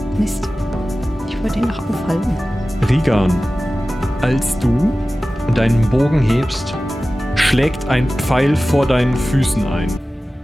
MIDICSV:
0, 0, Header, 1, 7, 480
1, 0, Start_track
1, 0, Key_signature, 1, "minor"
1, 0, Tempo, 600000
1, 1784, Time_signature, 4, 2, 24, 8
1, 7980, End_track
2, 0, Start_track
2, 0, Title_t, "Synth drone"
2, 0, Program_c, 0, 95
2, 0, Note_on_c, 0, 55, 73
2, 0, Note_on_c, 0, 62, 79
2, 0, Note_on_c, 0, 76, 85
2, 3699, Note_off_c, 0, 76, 0
2, 3709, Note_on_c, 0, 69, 88
2, 7540, Note_off_c, 0, 69, 0
2, 7547, Note_on_c, 0, 76, 85
2, 7980, Note_off_c, 0, 55, 0
2, 7980, Note_off_c, 0, 62, 0
2, 7980, Note_off_c, 0, 76, 0
2, 7980, End_track
3, 0, Start_track
3, 0, Title_t, "Guzheng"
3, 0, Program_c, 1, 107
3, 0, Note_on_c, 1, 62, 73
3, 344, Note_on_c, 1, 74, 96
3, 472, Note_off_c, 1, 62, 0
3, 475, Note_on_c, 1, 62, 70
3, 821, Note_off_c, 1, 62, 0
3, 824, Note_on_c, 1, 62, 76
3, 954, Note_on_c, 1, 71, 85
3, 1194, Note_on_c, 1, 76, 91
3, 1300, Note_off_c, 1, 76, 0
3, 1303, Note_on_c, 1, 76, 74
3, 1431, Note_off_c, 1, 62, 0
3, 1434, Note_on_c, 1, 62, 67
3, 1544, Note_on_c, 1, 67, 72
3, 1674, Note_on_c, 1, 64, 70
3, 1822, Note_off_c, 1, 74, 0
3, 1912, Note_on_c, 1, 74, 76
3, 2260, Note_off_c, 1, 62, 0
3, 2263, Note_on_c, 1, 62, 78
3, 2593, Note_off_c, 1, 71, 0
3, 2629, Note_off_c, 1, 64, 0
3, 2632, Note_on_c, 1, 64, 72
3, 2682, Note_off_c, 1, 76, 0
3, 2739, Note_off_c, 1, 62, 0
3, 2742, Note_on_c, 1, 62, 101
3, 2870, Note_off_c, 1, 74, 0
3, 2874, Note_on_c, 1, 74, 66
3, 3113, Note_on_c, 1, 71, 94
3, 3220, Note_off_c, 1, 62, 0
3, 3224, Note_on_c, 1, 62, 76
3, 3351, Note_off_c, 1, 74, 0
3, 3354, Note_on_c, 1, 74, 71
3, 3427, Note_off_c, 1, 67, 0
3, 3701, Note_off_c, 1, 62, 0
3, 3704, Note_on_c, 1, 62, 69
3, 4181, Note_off_c, 1, 74, 0
3, 4184, Note_on_c, 1, 74, 96
3, 4312, Note_off_c, 1, 62, 0
3, 4315, Note_on_c, 1, 62, 74
3, 4662, Note_off_c, 1, 62, 0
3, 4665, Note_on_c, 1, 62, 78
3, 4721, Note_off_c, 1, 64, 0
3, 4752, Note_off_c, 1, 71, 0
3, 4795, Note_on_c, 1, 71, 88
3, 5036, Note_on_c, 1, 76, 102
3, 5142, Note_off_c, 1, 76, 0
3, 5146, Note_on_c, 1, 76, 73
3, 5273, Note_off_c, 1, 62, 0
3, 5276, Note_on_c, 1, 62, 67
3, 5385, Note_on_c, 1, 67, 71
3, 5515, Note_on_c, 1, 64, 68
3, 5662, Note_off_c, 1, 74, 0
3, 5755, Note_on_c, 1, 74, 76
3, 6100, Note_off_c, 1, 62, 0
3, 6103, Note_on_c, 1, 62, 76
3, 6434, Note_off_c, 1, 71, 0
3, 6472, Note_off_c, 1, 64, 0
3, 6475, Note_on_c, 1, 64, 75
3, 6524, Note_off_c, 1, 76, 0
3, 6580, Note_off_c, 1, 62, 0
3, 6583, Note_on_c, 1, 62, 98
3, 6708, Note_off_c, 1, 74, 0
3, 6712, Note_on_c, 1, 74, 67
3, 6952, Note_on_c, 1, 71, 94
3, 7059, Note_off_c, 1, 62, 0
3, 7063, Note_on_c, 1, 62, 75
3, 7189, Note_off_c, 1, 74, 0
3, 7192, Note_on_c, 1, 74, 68
3, 7268, Note_off_c, 1, 67, 0
3, 7540, Note_off_c, 1, 62, 0
3, 7543, Note_on_c, 1, 62, 75
3, 7980, Note_off_c, 1, 62, 0
3, 7980, Note_off_c, 1, 64, 0
3, 7980, Note_off_c, 1, 71, 0
3, 7980, Note_off_c, 1, 74, 0
3, 7980, End_track
4, 0, Start_track
4, 0, Title_t, "Synth keys"
4, 0, Program_c, 2, 88
4, 0, Note_on_c, 2, 55, 85
4, 0, Note_on_c, 2, 59, 75
4, 0, Note_on_c, 2, 62, 78
4, 0, Note_on_c, 2, 66, 91
4, 28, Control_c, 2, 64, 127
4, 549, Note_off_c, 2, 55, 0
4, 554, Note_off_c, 2, 59, 0
4, 559, Note_off_c, 2, 62, 0
4, 565, Note_off_c, 2, 66, 0
4, 568, Note_on_c, 2, 55, 85
4, 578, Note_on_c, 2, 59, 77
4, 589, Note_on_c, 2, 62, 75
4, 599, Note_on_c, 2, 66, 95
4, 1750, Note_off_c, 2, 55, 0
4, 1755, Note_off_c, 2, 59, 0
4, 1760, Note_off_c, 2, 62, 0
4, 1765, Note_off_c, 2, 66, 0
4, 1766, Note_on_c, 2, 55, 87
4, 1778, Note_on_c, 2, 59, 74
4, 1787, Note_on_c, 2, 62, 73
4, 1799, Note_on_c, 2, 78, 84
4, 2469, Note_off_c, 2, 55, 0
4, 2475, Note_off_c, 2, 59, 0
4, 2479, Note_off_c, 2, 62, 0
4, 2485, Note_off_c, 2, 78, 0
4, 2485, Note_on_c, 2, 55, 84
4, 2496, Note_on_c, 2, 59, 75
4, 2506, Note_on_c, 2, 62, 78
4, 2517, Note_on_c, 2, 66, 95
4, 3668, Note_off_c, 2, 55, 0
4, 3674, Note_off_c, 2, 59, 0
4, 3678, Note_off_c, 2, 62, 0
4, 3683, Note_on_c, 2, 55, 77
4, 3684, Note_off_c, 2, 66, 0
4, 3694, Note_on_c, 2, 59, 78
4, 3706, Note_on_c, 2, 62, 72
4, 3717, Note_on_c, 2, 66, 87
4, 4387, Note_off_c, 2, 55, 0
4, 4393, Note_off_c, 2, 59, 0
4, 4399, Note_off_c, 2, 62, 0
4, 4404, Note_off_c, 2, 66, 0
4, 4407, Note_on_c, 2, 55, 86
4, 4419, Note_on_c, 2, 59, 81
4, 4429, Note_on_c, 2, 62, 77
4, 4439, Note_on_c, 2, 66, 101
4, 5589, Note_off_c, 2, 55, 0
4, 5595, Note_off_c, 2, 59, 0
4, 5600, Note_off_c, 2, 62, 0
4, 5605, Note_off_c, 2, 66, 0
4, 5606, Note_on_c, 2, 55, 85
4, 5617, Note_on_c, 2, 59, 74
4, 5627, Note_on_c, 2, 62, 76
4, 5638, Note_on_c, 2, 78, 90
4, 6308, Note_off_c, 2, 55, 0
4, 6314, Note_off_c, 2, 59, 0
4, 6319, Note_off_c, 2, 62, 0
4, 6325, Note_off_c, 2, 78, 0
4, 6327, Note_on_c, 2, 55, 85
4, 6338, Note_on_c, 2, 59, 77
4, 6349, Note_on_c, 2, 62, 83
4, 6360, Note_on_c, 2, 66, 94
4, 7274, Note_off_c, 2, 55, 0
4, 7279, Note_off_c, 2, 59, 0
4, 7285, Note_off_c, 2, 62, 0
4, 7290, Note_off_c, 2, 66, 0
4, 7297, Note_on_c, 2, 55, 82
4, 7301, Note_on_c, 2, 59, 73
4, 7307, Note_on_c, 2, 62, 72
4, 7312, Note_on_c, 2, 66, 85
4, 7514, Note_off_c, 2, 55, 0
4, 7516, Note_off_c, 2, 59, 0
4, 7519, Note_off_c, 2, 62, 0
4, 7522, Note_off_c, 2, 66, 0
4, 7524, Note_on_c, 2, 55, 82
4, 7534, Note_on_c, 2, 59, 75
4, 7546, Note_on_c, 2, 62, 75
4, 7557, Note_on_c, 2, 66, 89
4, 7980, Note_off_c, 2, 55, 0
4, 7980, Note_off_c, 2, 59, 0
4, 7980, Note_off_c, 2, 62, 0
4, 7980, Note_off_c, 2, 66, 0
4, 7980, End_track
5, 0, Start_track
5, 0, Title_t, "Analog synth bass"
5, 0, Program_c, 3, 38
5, 0, Note_on_c, 3, 28, 85
5, 903, Note_off_c, 3, 28, 0
5, 1062, Note_on_c, 3, 28, 104
5, 1249, Note_off_c, 3, 28, 0
5, 1785, Note_on_c, 3, 28, 89
5, 2461, Note_off_c, 3, 28, 0
5, 2504, Note_on_c, 3, 31, 91
5, 2690, Note_off_c, 3, 31, 0
5, 2744, Note_on_c, 3, 26, 84
5, 3661, Note_off_c, 3, 26, 0
5, 3704, Note_on_c, 3, 28, 84
5, 4743, Note_off_c, 3, 28, 0
5, 4903, Note_on_c, 3, 28, 103
5, 5090, Note_off_c, 3, 28, 0
5, 5623, Note_on_c, 3, 28, 90
5, 6300, Note_off_c, 3, 28, 0
5, 6344, Note_on_c, 3, 31, 93
5, 6530, Note_off_c, 3, 31, 0
5, 6824, Note_on_c, 3, 40, 83
5, 7010, Note_off_c, 3, 40, 0
5, 7063, Note_on_c, 3, 28, 79
5, 7500, Note_off_c, 3, 28, 0
5, 7543, Note_on_c, 3, 28, 86
5, 7980, Note_off_c, 3, 28, 0
5, 7980, End_track
6, 0, Start_track
6, 0, Title_t, "Udu"
6, 101, Note_on_c, 9, 64, 72
6, 181, Note_off_c, 9, 64, 0
6, 1434, Note_on_c, 9, 64, 81
6, 1514, Note_off_c, 9, 64, 0
6, 2030, Note_on_c, 9, 64, 74
6, 2110, Note_off_c, 9, 64, 0
6, 2986, Note_on_c, 9, 64, 82
6, 3066, Note_off_c, 9, 64, 0
6, 3944, Note_on_c, 9, 64, 78
6, 4024, Note_off_c, 9, 64, 0
6, 5273, Note_on_c, 9, 64, 94
6, 5353, Note_off_c, 9, 64, 0
6, 5864, Note_on_c, 9, 64, 82
6, 5944, Note_off_c, 9, 64, 0
6, 6821, Note_on_c, 9, 64, 79
6, 6901, Note_off_c, 9, 64, 0
6, 7783, Note_on_c, 9, 64, 74
6, 7863, Note_off_c, 9, 64, 0
6, 7980, End_track
7, 0, Start_track
7, 0, Title_t, "Drums"
7, 236, Note_on_c, 9, 82, 60
7, 316, Note_off_c, 9, 82, 0
7, 344, Note_on_c, 9, 36, 101
7, 345, Note_on_c, 9, 37, 93
7, 346, Note_on_c, 9, 82, 51
7, 424, Note_off_c, 9, 36, 0
7, 425, Note_off_c, 9, 37, 0
7, 426, Note_off_c, 9, 82, 0
7, 475, Note_on_c, 9, 82, 31
7, 555, Note_off_c, 9, 82, 0
7, 584, Note_on_c, 9, 64, 74
7, 664, Note_off_c, 9, 64, 0
7, 714, Note_on_c, 9, 82, 63
7, 794, Note_off_c, 9, 82, 0
7, 824, Note_on_c, 9, 36, 97
7, 824, Note_on_c, 9, 82, 50
7, 904, Note_off_c, 9, 36, 0
7, 904, Note_off_c, 9, 82, 0
7, 955, Note_on_c, 9, 82, 31
7, 1035, Note_off_c, 9, 82, 0
7, 1193, Note_on_c, 9, 64, 67
7, 1193, Note_on_c, 9, 82, 63
7, 1273, Note_off_c, 9, 64, 0
7, 1273, Note_off_c, 9, 82, 0
7, 1305, Note_on_c, 9, 36, 100
7, 1305, Note_on_c, 9, 37, 101
7, 1305, Note_on_c, 9, 82, 50
7, 1385, Note_off_c, 9, 36, 0
7, 1385, Note_off_c, 9, 37, 0
7, 1385, Note_off_c, 9, 82, 0
7, 1435, Note_on_c, 9, 82, 33
7, 1515, Note_off_c, 9, 82, 0
7, 1545, Note_on_c, 9, 64, 77
7, 1625, Note_off_c, 9, 64, 0
7, 1674, Note_on_c, 9, 82, 64
7, 1754, Note_off_c, 9, 82, 0
7, 1783, Note_on_c, 9, 82, 51
7, 1785, Note_on_c, 9, 36, 99
7, 1863, Note_off_c, 9, 82, 0
7, 1865, Note_off_c, 9, 36, 0
7, 1912, Note_on_c, 9, 82, 34
7, 1992, Note_off_c, 9, 82, 0
7, 2152, Note_on_c, 9, 82, 61
7, 2232, Note_off_c, 9, 82, 0
7, 2263, Note_on_c, 9, 37, 99
7, 2263, Note_on_c, 9, 82, 57
7, 2264, Note_on_c, 9, 36, 95
7, 2343, Note_off_c, 9, 37, 0
7, 2343, Note_off_c, 9, 82, 0
7, 2344, Note_off_c, 9, 36, 0
7, 2392, Note_on_c, 9, 82, 32
7, 2472, Note_off_c, 9, 82, 0
7, 2502, Note_on_c, 9, 64, 72
7, 2582, Note_off_c, 9, 64, 0
7, 2634, Note_on_c, 9, 82, 67
7, 2714, Note_off_c, 9, 82, 0
7, 2744, Note_on_c, 9, 36, 102
7, 2744, Note_on_c, 9, 82, 50
7, 2824, Note_off_c, 9, 36, 0
7, 2824, Note_off_c, 9, 82, 0
7, 2874, Note_on_c, 9, 82, 34
7, 2954, Note_off_c, 9, 82, 0
7, 3112, Note_on_c, 9, 64, 64
7, 3112, Note_on_c, 9, 82, 62
7, 3192, Note_off_c, 9, 64, 0
7, 3192, Note_off_c, 9, 82, 0
7, 3222, Note_on_c, 9, 37, 94
7, 3222, Note_on_c, 9, 82, 53
7, 3224, Note_on_c, 9, 36, 103
7, 3302, Note_off_c, 9, 37, 0
7, 3302, Note_off_c, 9, 82, 0
7, 3304, Note_off_c, 9, 36, 0
7, 3353, Note_on_c, 9, 82, 33
7, 3433, Note_off_c, 9, 82, 0
7, 3463, Note_on_c, 9, 64, 72
7, 3543, Note_off_c, 9, 64, 0
7, 3592, Note_on_c, 9, 82, 64
7, 3672, Note_off_c, 9, 82, 0
7, 3704, Note_on_c, 9, 36, 102
7, 3704, Note_on_c, 9, 82, 50
7, 3784, Note_off_c, 9, 36, 0
7, 3784, Note_off_c, 9, 82, 0
7, 3833, Note_on_c, 9, 82, 35
7, 3913, Note_off_c, 9, 82, 0
7, 4071, Note_on_c, 9, 82, 62
7, 4151, Note_off_c, 9, 82, 0
7, 4182, Note_on_c, 9, 37, 99
7, 4182, Note_on_c, 9, 82, 54
7, 4184, Note_on_c, 9, 36, 112
7, 4262, Note_off_c, 9, 37, 0
7, 4262, Note_off_c, 9, 82, 0
7, 4264, Note_off_c, 9, 36, 0
7, 4313, Note_on_c, 9, 82, 32
7, 4393, Note_off_c, 9, 82, 0
7, 4423, Note_on_c, 9, 64, 70
7, 4503, Note_off_c, 9, 64, 0
7, 4552, Note_on_c, 9, 82, 67
7, 4632, Note_off_c, 9, 82, 0
7, 4663, Note_on_c, 9, 82, 53
7, 4664, Note_on_c, 9, 36, 112
7, 4743, Note_off_c, 9, 82, 0
7, 4744, Note_off_c, 9, 36, 0
7, 4793, Note_on_c, 9, 82, 32
7, 4873, Note_off_c, 9, 82, 0
7, 5033, Note_on_c, 9, 64, 69
7, 5033, Note_on_c, 9, 82, 61
7, 5113, Note_off_c, 9, 64, 0
7, 5113, Note_off_c, 9, 82, 0
7, 5142, Note_on_c, 9, 37, 94
7, 5142, Note_on_c, 9, 82, 55
7, 5143, Note_on_c, 9, 36, 106
7, 5222, Note_off_c, 9, 37, 0
7, 5222, Note_off_c, 9, 82, 0
7, 5223, Note_off_c, 9, 36, 0
7, 5275, Note_on_c, 9, 82, 35
7, 5355, Note_off_c, 9, 82, 0
7, 5385, Note_on_c, 9, 64, 76
7, 5465, Note_off_c, 9, 64, 0
7, 5514, Note_on_c, 9, 82, 67
7, 5594, Note_off_c, 9, 82, 0
7, 5623, Note_on_c, 9, 36, 102
7, 5625, Note_on_c, 9, 82, 53
7, 5703, Note_off_c, 9, 36, 0
7, 5705, Note_off_c, 9, 82, 0
7, 5755, Note_on_c, 9, 82, 36
7, 5835, Note_off_c, 9, 82, 0
7, 5995, Note_on_c, 9, 82, 62
7, 6075, Note_off_c, 9, 82, 0
7, 6103, Note_on_c, 9, 36, 102
7, 6105, Note_on_c, 9, 37, 93
7, 6105, Note_on_c, 9, 82, 54
7, 6183, Note_off_c, 9, 36, 0
7, 6185, Note_off_c, 9, 37, 0
7, 6185, Note_off_c, 9, 82, 0
7, 6234, Note_on_c, 9, 82, 32
7, 6314, Note_off_c, 9, 82, 0
7, 6345, Note_on_c, 9, 64, 67
7, 6425, Note_off_c, 9, 64, 0
7, 6475, Note_on_c, 9, 82, 68
7, 6555, Note_off_c, 9, 82, 0
7, 6584, Note_on_c, 9, 36, 102
7, 6585, Note_on_c, 9, 82, 51
7, 6664, Note_off_c, 9, 36, 0
7, 6665, Note_off_c, 9, 82, 0
7, 6713, Note_on_c, 9, 82, 32
7, 6793, Note_off_c, 9, 82, 0
7, 6952, Note_on_c, 9, 64, 66
7, 6952, Note_on_c, 9, 82, 67
7, 7032, Note_off_c, 9, 64, 0
7, 7032, Note_off_c, 9, 82, 0
7, 7063, Note_on_c, 9, 36, 103
7, 7063, Note_on_c, 9, 37, 96
7, 7063, Note_on_c, 9, 82, 51
7, 7143, Note_off_c, 9, 36, 0
7, 7143, Note_off_c, 9, 37, 0
7, 7143, Note_off_c, 9, 82, 0
7, 7194, Note_on_c, 9, 82, 35
7, 7274, Note_off_c, 9, 82, 0
7, 7302, Note_on_c, 9, 64, 79
7, 7382, Note_off_c, 9, 64, 0
7, 7432, Note_on_c, 9, 82, 61
7, 7512, Note_off_c, 9, 82, 0
7, 7542, Note_on_c, 9, 82, 49
7, 7543, Note_on_c, 9, 36, 98
7, 7622, Note_off_c, 9, 82, 0
7, 7623, Note_off_c, 9, 36, 0
7, 7671, Note_on_c, 9, 82, 34
7, 7751, Note_off_c, 9, 82, 0
7, 7911, Note_on_c, 9, 82, 64
7, 7980, Note_off_c, 9, 82, 0
7, 7980, End_track
0, 0, End_of_file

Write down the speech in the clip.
Mist. Ich wollte ihn noch aufhalten. Rigan, als du deinen Bogen hebst, schlägt ein Pfeil vor deinen Füßen ein.